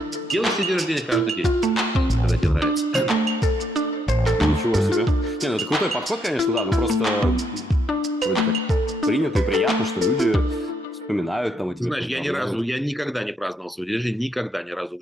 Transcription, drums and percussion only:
0.13 shaker
0.30 claves, shaker
0.45 clap, shaker
0.63 claves
0.79 shaker
0.97 shaker
1.12 shaker
1.29 claves
1.44 kick, shaker
1.63 shaker
1.77 clap, shaker
1.95 kick
2.10 shaker
2.29 shaker
2.43 kick, shaker
2.77 shaker
2.94 claves, shaker
3.09 clap, shaker
3.27 claves
3.42 kick, shaker
3.61 shaker
3.76 shaker
4.09 shaker
4.27 clap, shaker
4.41 clap, shaker
4.75 shaker
4.93 shaker
5.07 kick, shaker
5.41 shaker
5.59 claves, shaker
5.74 clap, shaker
5.91 claves
6.06 shaker
6.25 shaker
6.40 shaker
6.57 claves
6.72 kick, shaker
6.91 shaker
7.06 clap, shaker
7.23 kick
7.39 shaker
7.56 shaker
7.71 kick, shaker
8.04 shaker
8.22 claves, shaker
8.37 clap, shaker
8.55 claves
8.69 kick, shaker
8.88 shaker
9.03 shaker
9.35 kick, shaker
9.53 clap, shaker
9.69 clap, shaker
10.02 shaker
10.20 shaker
10.34 kick

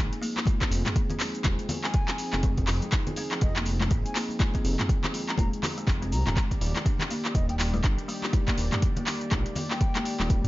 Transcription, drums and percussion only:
0.13 closed hi-hat, cabasa
0.23 open hi-hat, cabasa
0.36 clap, muted conga, cabasa
0.46 kick, closed hi-hat, high conga, cabasa
0.61 kick, clap, closed hi-hat, muted conga, cabasa
0.72 open hi-hat, cabasa
0.85 clap, closed hi-hat, mid tom, muted conga, high conga, cabasa
0.96 kick, closed hi-hat, cabasa
1.10 closed hi-hat, muted conga, low conga, cabasa
1.20 clap, open hi-hat, cabasa
1.35 closed hi-hat, cabasa
1.44 kick, clap, closed hi-hat, muted conga, high conga, cabasa
1.59 closed hi-hat, cabasa
1.69 open hi-hat, muted conga, low conga, cabasa
1.84 clap, cabasa
1.94 kick, closed hi-hat, muted conga, cabasa
2.08 clap, closed hi-hat, high conga, cabasa
2.18 open hi-hat, cabasa
2.33 clap, muted conga, cabasa
2.43 kick, closed hi-hat, high conga, cabasa
2.58 kick, closed hi-hat, muted conga, cabasa
2.67 clap, open hi-hat, cabasa
2.82 closed hi-hat, muted conga, high conga, cabasa
2.92 kick, clap, closed hi-hat, cabasa
3.07 closed hi-hat, muted conga, low conga, cabasa
3.16 open hi-hat, cabasa
3.31 clap, closed hi-hat, cabasa
3.41 kick, closed hi-hat, muted conga, cabasa
3.56 clap, closed hi-hat, cabasa
3.65 open hi-hat, muted conga, cabasa
3.80 clap, high conga, cabasa
3.90 kick, closed hi-hat, muted conga, cabasa
4.06 closed hi-hat, cabasa
4.15 clap, open hi-hat, cabasa
4.29 muted conga, cabasa
4.39 kick, clap, closed hi-hat, high conga, cabasa
4.54 kick, closed hi-hat, muted conga, cabasa
4.65 open hi-hat, cabasa
4.78 clap, closed hi-hat, mid tom, muted conga, high conga, cabasa
4.89 kick, closed hi-hat, cabasa
5.03 clap, closed hi-hat, muted conga, low conga, cabasa
5.14 open hi-hat, cabasa
5.29 clap, closed hi-hat, cabasa
5.37 kick, closed hi-hat, muted conga, high conga, cabasa
5.53 closed hi-hat, cabasa
5.63 clap, open hi-hat, muted conga, low conga, cabasa
5.78 closed hi-hat, cabasa
5.87 kick, clap, closed hi-hat, muted conga, cabasa
6.02 closed hi-hat, high conga, cabasa
6.12 open hi-hat, cabasa
6.26 clap, closed hi-hat, mid tom, muted conga, cabasa
6.36 kick, clap, closed hi-hat, high conga, cabasa
6.51 kick, closed hi-hat, muted conga, cabasa
6.61 open hi-hat, cabasa
6.75 clap, closed hi-hat, muted conga, high conga, cabasa
6.86 kick, closed hi-hat, cabasa
6.99 clap, closed hi-hat, muted conga, low conga, cabasa
7.11 open hi-hat, cabasa
7.25 clap, closed hi-hat, cabasa
7.35 kick, closed hi-hat, muted conga, cabasa
7.49 closed hi-hat, cabasa
7.59 clap, open hi-hat, muted conga, cabasa
7.74 high conga, cabasa
7.83 kick, clap, closed hi-hat, muted conga, cabasa
7.98 closed hi-hat, cabasa
8.09 open hi-hat, cabasa
8.22 clap, muted conga, cabasa
8.33 kick, closed hi-hat, high conga, cabasa
8.47 kick, clap, closed hi-hat, muted conga, cabasa
8.58 open hi-hat, cabasa
8.72 clap, closed hi-hat, mid tom, muted conga, high conga, cabasa
8.82 kick, closed hi-hat, cabasa
8.96 closed hi-hat, muted conga, low conga, cabasa
9.07 clap, open hi-hat, cabasa
9.21 closed hi-hat, cabasa
9.31 kick, clap, closed hi-hat, muted conga, high conga, cabasa
9.46 closed hi-hat, cabasa
9.55 open hi-hat, muted conga, low conga, cabasa
9.71 clap, cabasa
9.81 kick, closed hi-hat, muted conga, cabasa
9.95 clap, closed hi-hat, high conga, cabasa
10.05 open hi-hat, cabasa
10.19 clap, muted conga, cabasa
10.29 kick, closed hi-hat, high conga, cabasa

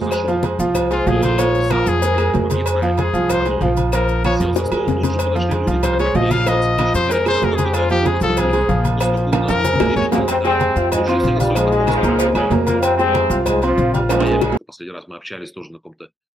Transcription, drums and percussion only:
0.11 cowbell, high conga, low agogo, claves, maracas
0.27 high conga, maracas
0.43 cowbell, high conga, low agogo, maracas
0.60 maracas
0.75 cowbell, high conga, low conga, low agogo, claves, maracas
0.91 cowbell, high conga, low agogo, maracas
1.07 cowbell, high conga, low timbale, maracas
1.23 high conga, low agogo, maracas
1.38 cowbell, high conga, low agogo, claves, maracas
1.55 high conga, maracas
1.70 cowbell, high conga, low agogo, claves, maracas
1.86 high conga, maracas
2.02 cowbell, high conga, low agogo, maracas
2.18 high conga, low agogo, claves, maracas
2.34 cowbell, high conga, low timbale, maracas
2.50 cowbell, high conga, low agogo, maracas
2.66 cowbell, high conga, low agogo, claves, maracas
2.82 high conga, maracas
2.97 cowbell, high conga, low agogo, maracas
3.14 maracas
3.29 cowbell, high conga, low conga, low agogo, claves, maracas
3.45 cowbell, high conga, low agogo, maracas
3.61 cowbell, high conga, maracas
3.77 high conga, low agogo, maracas
3.92 cowbell, high conga, low agogo, claves, maracas
4.08 high conga, maracas
4.24 cowbell, high conga, low agogo, claves, maracas
4.40 high conga, maracas
4.56 cowbell, high bongo, high conga, low agogo, maracas
4.72 high conga, low agogo, claves, maracas
4.88 cowbell, low bongo, high conga, maracas
5.03 cowbell, low bongo, high conga, low agogo, maracas
5.19 cowbell, high conga, low agogo, claves, maracas
5.36 high conga, maracas
5.51 cowbell, high conga, low agogo, maracas
5.68 maracas
5.83 cowbell, high conga, low conga, low agogo, claves, maracas
5.99 cowbell, high conga, low agogo, maracas
6.15 cowbell, high conga, low timbale, maracas
6.31 high conga, low agogo, maracas
6.46 cowbell, low agogo, claves, maracas
6.63 high conga, maracas
6.78 cowbell, high conga, low agogo, claves, maracas
6.95 high conga, maracas
7.10 cowbell, high conga, low agogo, maracas
7.25 high conga, low agogo, claves, maracas
7.42 cowbell, high conga, low timbale, maracas
7.58 cowbell, high conga, low agogo, maracas
7.73 cowbell, high conga, low agogo, claves, maracas
7.90 high conga, maracas
8.05 cowbell, high conga, low agogo, maracas
8.21 maracas
8.37 cowbell, high conga, low conga, low agogo, claves, maracas
8.53 cowbell, high conga, low agogo, maracas
8.69 cowbell, high conga, maracas
8.85 high conga, low agogo, maracas
9.00 cowbell, high conga, low agogo, claves, maracas
9.17 high conga, maracas
9.33 cowbell, high conga, high timbale, low agogo, claves, maracas
9.48 high conga, high timbale, maracas
9.65 cowbell, high conga, low agogo, maracas
9.75 high conga
9.80 high bongo, low timbale, low agogo, claves, maracas
9.86 low conga
9.96 cowbell, low conga, low timbale, maracas
10.12 cowbell, low bongo, low timbale, low agogo, maracas
10.18 low conga
10.28 cowbell, high conga, low agogo, claves, maracas
10.45 high conga, maracas
10.60 cowbell, high conga, low agogo, maracas
10.76 maracas
10.92 cowbell, high conga, low conga, low agogo, claves, maracas
11.08 cowbell, high conga, low agogo, maracas
11.23 cowbell, high conga, maracas
11.40 high conga, low agogo, maracas
11.55 cowbell, high conga, low agogo, claves, maracas
11.72 high conga, maracas
11.87 cowbell, high conga, low agogo, claves, maracas
12.04 high conga, maracas
12.19 cowbell, high conga, low agogo, maracas
12.35 high conga, low agogo, claves, maracas
12.51 cowbell, high conga, low timbale, maracas
12.67 cowbell, high conga, low agogo, maracas
12.83 cowbell, high conga, low agogo, claves, maracas
12.99 high conga, maracas
13.15 cowbell, high conga, low agogo, maracas
13.31 maracas
13.46 cowbell, high conga, low conga, low agogo, claves, maracas
13.62 cowbell, high conga, low agogo, maracas
13.78 cowbell, high conga, maracas
13.94 high conga, low agogo, maracas
14.09 cowbell, high conga, high timbale, low agogo, claves, maracas
14.20 high timbale
14.26 high conga, maracas
14.31 high timbale
14.41 cowbell, high bongo, high conga, low agogo, claves, maracas
14.52 low timbale

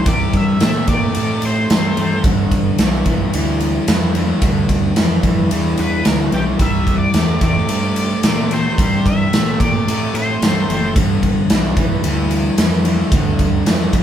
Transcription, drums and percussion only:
0.06 kick, ride
0.33 kick, ride
0.60 snare, ride
0.87 kick, ride
1.15 ride
1.42 ride
1.70 snare, ride
1.97 ride
2.24 kick, ride
2.51 kick, ride
2.78 snare, ride
3.06 kick, ride
3.33 ride
3.60 ride
3.88 snare, ride
4.15 ride
4.42 kick, ride
4.69 kick, ride
4.96 snare, ride
5.23 kick, ride
5.51 ride
5.78 ride
6.05 snare, ride
6.32 ride
6.59 kick, ride
6.87 kick, ride
7.14 snare, ride
7.41 kick, ride
7.69 ride
7.96 ride
8.23 snare, ride
8.51 ride
8.78 kick, ride
9.06 kick, ride
9.33 snare, ride
9.60 kick, ride
9.88 ride
10.15 ride
10.42 snare, ride
10.70 ride
10.96 kick, ride
11.23 kick, ride
11.50 snare, ride
11.77 kick, ride
12.04 ride
12.31 ride
12.58 snare, ride
12.85 ride
13.12 kick, ride
13.39 kick, ride
13.66 snare, ride
13.93 kick, ride

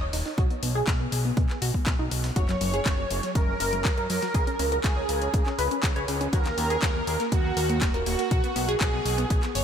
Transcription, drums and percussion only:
0.13 open hi-hat
0.26 snare
0.38 kick, closed hi-hat
0.50 closed hi-hat
0.63 closed hi-hat, open hi-hat
0.87 kick, snare, clap, closed hi-hat
1.12 closed hi-hat, open hi-hat
1.37 kick, closed hi-hat
1.49 snare, clap
1.62 closed hi-hat, open hi-hat
1.74 kick
1.86 kick, snare, clap, closed hi-hat
2.11 closed hi-hat, open hi-hat
2.24 snare, closed hi-hat
2.36 kick, closed hi-hat
2.49 snare, clap, closed hi-hat
2.61 closed hi-hat, open hi-hat
2.73 closed hi-hat
2.86 kick, snare, clap, closed hi-hat
3.10 closed hi-hat, open hi-hat
3.23 snare, closed hi-hat
3.35 kick, closed hi-hat
3.60 closed hi-hat, open hi-hat
3.73 closed hi-hat
3.85 kick, snare, clap, closed hi-hat
3.98 closed hi-hat
4.10 open hi-hat
4.22 snare, closed hi-hat
4.34 kick, closed hi-hat
4.47 closed hi-hat
4.59 closed hi-hat, open hi-hat
4.72 closed hi-hat
4.84 kick, snare, clap, closed hi-hat
5.09 closed hi-hat, open hi-hat
5.22 closed hi-hat
5.34 kick, closed hi-hat
5.46 snare, clap
5.59 closed hi-hat, open hi-hat
5.71 closed hi-hat
5.83 kick, snare, clap, closed hi-hat
5.96 closed hi-hat
6.08 snare, closed hi-hat, open hi-hat
6.21 closed hi-hat
6.33 kick, closed hi-hat
6.45 snare, clap, closed hi-hat
6.58 closed hi-hat, open hi-hat
6.70 closed hi-hat
6.82 kick, snare, clap, closed hi-hat
7.07 closed hi-hat, open hi-hat
7.20 snare, closed hi-hat
7.32 kick, closed hi-hat
7.57 closed hi-hat, open hi-hat
7.69 closed hi-hat
7.81 kick, snare, clap, closed hi-hat
7.94 closed hi-hat
8.06 open hi-hat
8.19 snare, closed hi-hat
8.31 kick, closed hi-hat
8.44 closed hi-hat
8.56 closed hi-hat, open hi-hat
8.69 closed hi-hat
8.81 kick, snare, clap, closed hi-hat
9.06 closed hi-hat, open hi-hat
9.18 closed hi-hat
9.30 kick, closed hi-hat
9.43 snare, clap, closed hi-hat
9.55 closed hi-hat, open hi-hat

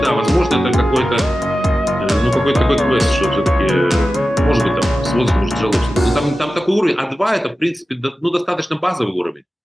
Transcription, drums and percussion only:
0.05 closed hi-hat
0.28 kick, snare, closed hi-hat
0.51 closed hi-hat
0.73 kick, closed hi-hat
0.96 closed hi-hat
1.19 kick, snare, clap, closed hi-hat
1.42 closed hi-hat
1.64 kick, closed hi-hat
1.87 closed hi-hat
2.10 kick, snare, clap, closed hi-hat
2.33 closed hi-hat
2.55 kick, closed hi-hat
2.78 closed hi-hat
3.01 kick, snare, clap, closed hi-hat
3.24 closed hi-hat
3.46 kick, closed hi-hat
3.69 closed hi-hat
3.91 kick, snare, clap, closed hi-hat
4.14 closed hi-hat
4.37 kick, closed hi-hat
4.60 closed hi-hat
4.83 kick, snare, clap, closed hi-hat
5.05 closed hi-hat
5.28 kick, closed hi-hat
5.51 closed hi-hat
5.73 kick, snare, clap, closed hi-hat
5.96 kick, crash

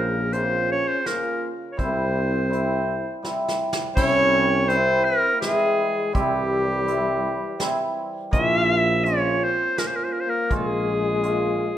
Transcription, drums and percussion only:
0.33 closed hi-hat
1.06 snare, closed hi-hat
1.79 kick, closed hi-hat
2.53 closed hi-hat
3.24 snare
3.48 snare
3.73 snare
3.97 kick, crash
4.69 closed hi-hat
5.42 snare, closed hi-hat
6.15 kick, closed hi-hat
6.88 closed hi-hat
7.60 snare, closed hi-hat
8.33 kick, closed hi-hat
9.06 closed hi-hat
9.78 snare, closed hi-hat
10.51 kick, closed hi-hat
11.23 closed hi-hat

